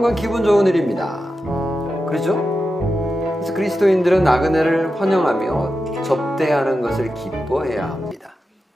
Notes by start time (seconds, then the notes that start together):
Already playing: A2 C#4 E4 A4 C#5 E5
0.07 C#2 C#3 E3 E4
0.32 C#4
0.53 C#4 E4 A4 A5
0.78 C#5
0.99 E4 A4 A5
1.24 E4
1.44 E1 E2 C#3 E3
1.68 E4
1.89 D3 E4 G#4 B4 G#5
2.13 E3 E5
2.35 F#3 E4 B4 G#5
2.59 G#4
2.80 G#1 G#2 E3
3.04 B3
3.26 E4 B4 E5
3.48 E4
3.70 E4 B4 E5
3.94 E4
4.16 D2 D3 F#3 D4
4.38 G#3
4.60 G#3 B3 E4 G#4 B4 E5
4.84 A3 G#4
5.05 B3 D4 E4 G#4 B4 E5
5.29 E4
5.51 C#2 C#3 A3 E4
5.75 A3
5.95 B3 E4 A4 C#5 E5
6.17 C#4 A4
6.40 E4 F#4 A4 C#5 E5
6.64 D4 E4
6.85 A1 A2 C#4 E4 A4 C#5
7.08 A3 E4 C#5
7.30 D2 D3 G#3 D4 F#4 A4 D5
7.55 F#3 D4 D5
7.76 E1 E2 E3 D4 G#4 B4
8.02 G#3 D4 B4